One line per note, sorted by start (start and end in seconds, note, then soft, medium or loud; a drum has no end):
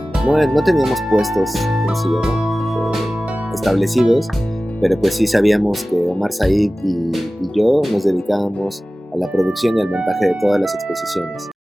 0.00 0.15 D2 medium
0.00 0.11 E2 loud
0.00 0.13 D3 medium
0.00 0.14 F#3 medium
0.00 0.14 A3 medium
0.00 0.13 E4 medium
0.00 0.11 F#4 medium
0.13 1.50 A1 medium
0.13 2.24 A2 medium
0.13 0.83 E3 medium
0.13 1.20 A3 medium
0.13 1.49 C#4 medium
0.13 0.49 C#4 medium
0.13 0.83 E4 medium
0.13 1.89 E4 medium
0.13 1.50 A5 medium
0.13 kick medium
0.13 closed hi-hat medium
0.49 2.59 C#4 medium
0.84 1.54 E3 medium
0.84 1.18 A4 medium
0.84 snare medium
0.84 closed hi-hat medium
1.19 3.29 A3 medium
1.19 1.87 F#4 medium
1.52 2.21 A1 loud
1.52 2.92 E3 medium
1.52 1.85 C#4 medium
1.52 1.90 A5 medium
1.52 snare medium
1.52 closed hi-hat soft
1.87 3.62 E4 loud
1.87 2.22 E4 medium
1.87 3.99 E4 medium
1.87 1.93 E6 medium
1.92 3.63 C#6 medium
2.23 3.59 A1 medium
2.23 4.32 A2 medium
2.23 2.92 E4 medium
2.23 kick medium
2.23 closed hi-hat medium
2.60 4.29 C#4 medium
2.92 3.62 E3 medium
2.92 3.27 A4 medium
2.92 snare medium
2.92 closed hi-hat medium
3.28 4.29 A3 medium
3.28 3.96 F#4 medium
3.63 4.29 A1 loud
3.63 4.29 E3 medium
3.63 snare medium
3.63 closed hi-hat medium
3.98 4.32 E4 medium
3.98 4.29 E4 medium
4.33 5.69 A1 medium
4.33 5.73 A2 medium
4.33 5.03 E3 medium
4.33 5.74 A3 medium
4.33 4.68 C#4 medium
4.33 5.38 E4 medium
4.33 kick medium
4.33 closed hi-hat medium
4.69 6.07 C#4 medium
5.03 6.39 E3 medium
5.03 snare medium
5.03 closed hi-hat medium
5.38 6.39 F#4 medium
5.73 6.39 E2 medium
5.73 7.83 A3 medium
5.73 snare medium
5.73 closed hi-hat soft
6.08 6.39 C#4 soft
6.43 7.79 E2 loud
6.43 7.83 A2 medium
6.43 kick medium
6.43 closed hi-hat soft
6.78 8.18 C#4 medium
7.13 8.49 E3 medium
7.13 snare medium
7.13 closed hi-hat soft
7.49 8.49 F#4 medium
7.83 8.49 E2 medium
7.83 8.49 A3 medium
7.83 snare medium
7.83 closed hi-hat soft
8.19 8.49 C#4 soft
8.53 10.62 D2 medium
8.53 9.21 D3 soft
8.53 9.22 F#3 soft
8.53 10.63 A3 soft
8.53 10.28 F#4 medium
9.22 11.33 D3 soft
9.22 11.33 F#3 soft
9.22 9.96 D5 medium
9.93 10.64 A2 medium
9.93 10.60 F#5 medium
10.29 10.60 F#4 soft
10.63 11.52 D2 medium
10.63 11.52 A3 soft
10.63 11.36 E5 medium
11.34 11.52 D3 soft
11.34 11.52 F#3 soft
11.34 11.52 D5 medium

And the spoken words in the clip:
no, no teníamos puestos, ¿cómo se llama? Eh, establecidos, pero pues sí sabíamos que Omar Said y, y yo nos dedicábamos a la producción y al montaje de todas las exposiciones.